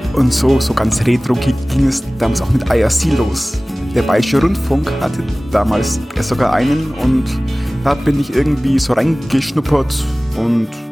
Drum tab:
HH |xxxxxxxxxxxxxxox|xxxxxxxxxxxxxxox|xxxxxxxxxxxxxxox|
SD |----r-------r---|----r-------r---|----r-------r---|
BD |o---o---o---o---|o---o---o---o---|o---o---o---o---|